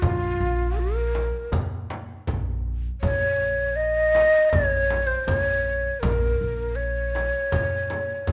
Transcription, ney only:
0.01 F4
0.79 A#4
3.01 C#5
3.76 D#5
4.50 C#5
5.07 C5
5.25 C#5
6.00 A#4
6.76 C#5

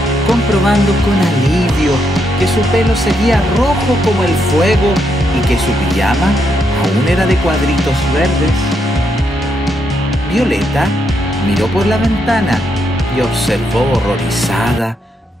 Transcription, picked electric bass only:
0.06 C#2
0.30 C#2
0.52 C#2
0.76 C#2
0.99 G#2
1.23 G#2
1.46 A#2
1.69 F#1
1.93 F#1
2.17 F#1
2.40 F#1
2.64 F#1
2.87 C#2
3.11 C#2
3.34 D#2
3.57 F#1
3.81 F#1
4.03 F#1
4.28 F#1
4.50 F#1
4.74 C#2
4.97 C#2
5.21 D#2
5.44 C#2
5.67 C#2
5.90 C#2
6.15 C#2
6.38 C#2
6.61 G#2
6.84 G#2
7.07 A#2
7.31 C#2
7.54 C#2
7.78 C#2
8.01 C#2
8.24 C#2
8.48 G#2
8.72 G#2
8.96 A#2
9.19 C#2
9.43 C#2
9.66 C#2
9.90 C#2
10.14 C#2
10.38 C#2
10.62 C#2
10.85 G#2
11.09 F#1
11.33 F#1
11.56 F#1
11.80 F#1
12.05 D#2
12.28 F#1
12.52 F#1
12.75 F#1
12.99 A#1
13.23 A#1
13.48 A#1
13.72 A#1
13.95 A#1
14.20 A#1
14.43 A#1
14.67 D2

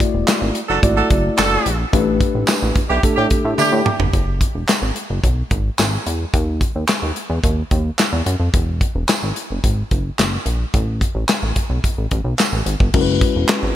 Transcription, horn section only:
0.69 F#3 D4 A4
0.96 F#3 D4 A4
1.37 F#3 D4 A4
2.89 E3 D4 G4
3.16 E3 D4 G4
3.58 E3 D4 G4

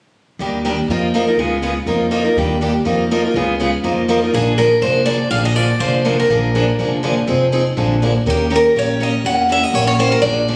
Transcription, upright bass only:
0.39 D#2
0.88 F2
1.37 C#2
1.86 F2
2.37 D#2
2.85 F2
3.34 C#2
3.84 F2
4.33 A#1
4.82 F1
5.30 A#1
5.80 F1
6.30 A#1
6.79 F1
7.28 F1
7.77 A#1
8.26 D#2
8.75 A#1
9.24 E2
9.74 A#1
10.23 A#1

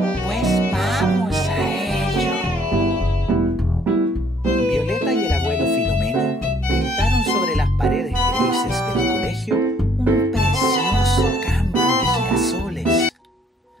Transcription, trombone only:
0.00 G2
0.15 F#2
0.38 G2
0.42 F#2
0.73 G2
1.29 D#3
1.42 E2
1.57 F#2
1.66 E2
1.71 F#2
1.87 G2
2.10 G2
2.16 F#2
2.44 E2
8.12 B3
8.32 C4
8.49 B3
8.69 G3
8.98 F#3
10.35 A3
10.54 C4
10.73 B3
10.83 B3
10.92 B3
11.21 A3
11.75 B3
11.89 C4
12.05 B3
12.18 A3

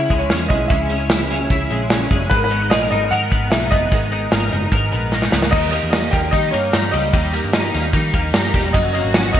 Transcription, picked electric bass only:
0.10 C#2
0.31 E2
0.50 B1
0.71 C#2
1.50 C#2
1.71 A#1
2.11 F#1
2.31 G#1
2.71 A#1
2.92 G#1
3.11 G#2
3.32 G#1
3.51 B1
3.72 F#1
3.92 G#1
4.32 G#1
4.52 F#1
4.72 G#1
4.93 A#1
5.33 C#2
5.53 D#2
5.83 E2
6.13 D#2
6.33 D#3
6.53 G2
6.74 G2
6.94 C#2
7.13 D#2
7.44 G2
7.74 D#2
7.94 D#3
8.14 D#2
8.34 G2
8.54 E1
8.74 F#1
9.04 G#1
9.35 F#1

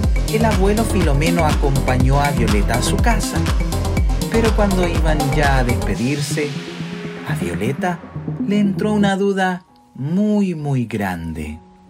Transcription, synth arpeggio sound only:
0.03 F3
0.16 C4
0.28 D#3
0.40 D#3
0.53 C4
0.65 F3
0.77 F4
0.90 F3
1.02 G3
1.14 F3
1.26 C4
1.39 D#3
1.51 G3
1.63 F3
1.76 G3
1.88 G3
2.00 E3
2.13 C4
2.25 E3
2.37 E3
2.49 C4
2.62 E3
2.74 E4
2.86 E3
2.98 G3
3.11 E3
3.23 C4
3.35 E3
3.48 G3
3.60 E3
3.72 G3
3.84 G3
3.97 F3
4.09 C4
4.21 D#3
4.34 D#3
4.46 C4
4.58 F3
4.71 F4
4.83 F3
4.95 G#3
5.08 F3
5.20 C4
5.32 D#3
5.44 G3
5.57 F3
5.69 G3
5.81 G#3
5.94 F3
6.06 C4
6.18 D#3
6.31 D#3
6.43 C4
6.55 F3
6.67 F4
6.80 F3
6.92 G#3
7.04 F3
7.17 C4
7.29 D#3
7.41 G3
7.54 F3
7.66 G3
7.78 G#3
7.90 F3
8.03 C4
8.15 D#3
8.27 D#3
8.40 C4
8.52 F3
8.64 F4
8.77 F3
8.89 G3
9.01 F3

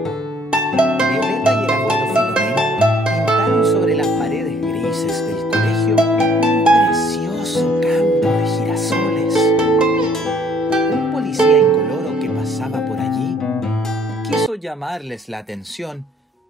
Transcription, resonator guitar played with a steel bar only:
0.53 A5
0.78 E5
0.99 C5
1.22 A5
1.46 E5
1.68 C5
1.90 A5
2.15 E5
2.36 C5
2.57 A5
2.81 E5
3.06 C5
3.28 A4
5.53 C5
5.98 E5
6.20 G5
6.43 A5
6.66 G#5
8.92 C5
9.35 A4
9.59 A4
9.81 C5
10.04 A4
10.72 G4
11.39 A4
14.33 A4

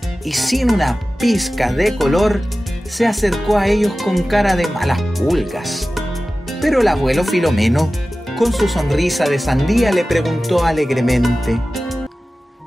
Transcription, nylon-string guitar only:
0.03 F3
0.36 C3
0.69 D4
1.20 C4
1.68 G#3
1.86 C4
2.01 A#3
2.19 A#3
2.67 F3
3.00 C3
3.33 D#4
3.84 C4
4.32 C3
4.50 G3
4.65 D#4
4.83 F3
5.30 F3
5.64 C3
5.97 D#4
6.48 C4
6.96 C3
7.13 G3
7.28 D#4
7.46 F3
7.94 F3
8.27 C3
8.61 D4
9.11 C4
9.59 C3
9.77 G3
9.92 D4
10.11 F3
10.58 F3
10.90 C3
11.23 D4
11.74 C4

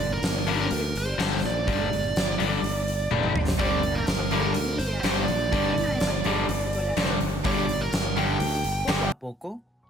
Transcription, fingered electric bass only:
Already playing: G1
0.22 G1
0.72 D2
0.96 G1
1.19 G1
1.44 A#1
1.67 G1
1.93 G1
2.17 G1
2.40 G1
2.63 G1
3.12 F1
3.35 G1
3.60 G1
4.08 G1
4.57 D2
4.79 G1
5.04 G1
5.29 A#1
5.52 G1
5.76 G1
6.02 G1
6.26 G1
6.49 G1
6.97 F1
7.21 G1
7.45 G1
7.93 G1
8.40 D2
8.65 G1
8.88 G1

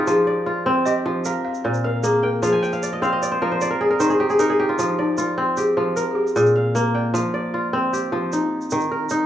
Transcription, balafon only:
0.08 G#4
0.67 C5
0.85 D#5
1.26 F5
1.45 F5
1.64 C5
1.84 A#4
2.04 G#4
2.23 A#4
2.42 G#4
5.00 D#4
5.19 F4
5.58 G#4
5.77 C5
5.96 A#4
6.11 G#4
6.15 G4
6.36 G#4
6.75 A#4
6.95 D5
7.14 F5

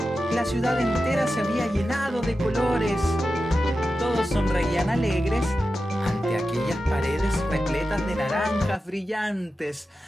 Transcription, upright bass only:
Already playing: F2
0.47 C2
0.95 E2
1.75 E2
2.22 A1
3.02 E2
3.51 D2
4.31 G1
4.63 B1
4.79 C2
5.58 G2
6.06 A#1
6.85 D#2
7.18 A1
7.33 G#1
8.13 D#2
8.61 G2

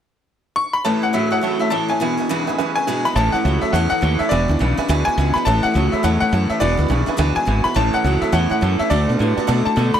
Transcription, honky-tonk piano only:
0.85 C#5 E5 A5
1.03 C#5 E5 A5
1.13 C#5 E5 B5
1.32 C#5 E5 A5
1.43 C#5 E5 A5
1.61 C#5 E5 A5
1.72 C#5 E5 A5
1.91 C#5 E5 A5
2.01 B4 E5 G#5
2.19 B4 E5 G#5
2.30 B4 E5 G#5
2.48 B4 E5 G#5
2.58 B4 E5 G#5
2.77 B4 E5 G#5
2.87 B4 E5 G#5
3.05 B4 E5 G#5
3.15 C#5 E5 A5
3.34 C#5 E5 A5
3.44 C#5 E5 A5
3.62 C#5 E5 A5
3.73 C#5 E5 A5
3.92 C#5 E5 A5
4.02 C#5 E5 A5
4.20 C#5 E5 A5
4.31 B4 E5 G#5
4.50 B4 E5 G#5
4.61 B4 E5 G#5
4.78 B4 E5 G#5
4.89 B4 E5 G#5
5.07 B4 E5 G#5
5.18 B4 E5 G#5
5.36 B4 E5 G#5
5.47 C#5 E5 A5
5.65 C#5 E5 A5
5.76 C#5 E5 A5
5.93 C#5 E5 B5
6.04 C#5 E5 A5
6.21 C#5 E5 A5
6.32 C#5 E5 A5
6.50 C#5 E5 A5
6.60 B4 E5 G#5
6.79 B4 E5 B5
6.90 B4 E5 G#5
7.08 B4 E5 G#5
7.19 B4 E5 G#5
7.37 B4 E5 G#5
7.48 B4 E5 G#5
7.65 B4 E5 G#5
7.76 C#5 E5 A5
7.95 C#5 E5 A5
8.04 C#5 E5 A5
8.22 C#5 E5 A5
8.33 C#5 E5 A5
8.50 C#5 E5 F#5
8.62 C#5 E5 A5
8.79 C#5 E5 A5
8.90 D5 F#5 A5
9.08 D5 F#5 A5
9.19 D5 F#5 A5
9.37 D5 F#5 A5
9.47 D5 F#5 A5
9.65 D5 F#5 A5
9.76 D5 F#5 A5
9.94 D5 F#5 B5

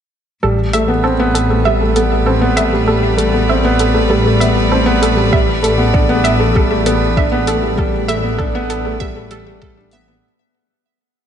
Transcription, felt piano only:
0.43 G3
0.74 A3
0.88 B3
1.04 C4
1.20 B3
1.50 A3
1.66 G3
1.81 A3
1.96 B3
2.26 C4
2.41 B3
2.57 A3
2.73 G3
2.88 G3
3.18 A3
3.33 B3
3.50 C4
3.64 B3
3.94 A3
4.10 G3
4.26 A3
4.41 B3
4.71 C4
4.86 B3
5.01 A3
5.16 G3
5.31 G3
5.63 A3
5.78 B3
5.94 D4
6.09 B3
6.40 A3
6.55 G3
6.71 A3
6.86 B3
7.17 D4
7.32 B3
7.47 A3
7.62 G3
7.77 G3
8.08 A3
8.24 B3
8.39 D4
8.55 B3
8.86 A3
9.01 G3
9.16 A3
9.31 G3
9.46 A3
9.62 G3
9.77 D4
9.93 B3
10.08 B3

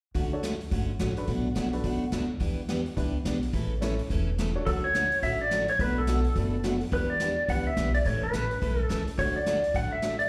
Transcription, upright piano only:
0.33 D4 F#4 A4 C#5
1.17 D4 F#4 A4 B4
1.73 D4 F#4 A4 B4
2.96 D4 E4 G4 B4
3.81 C#4 E4 A4 C#5
4.55 D4 F#4 A4 C#5

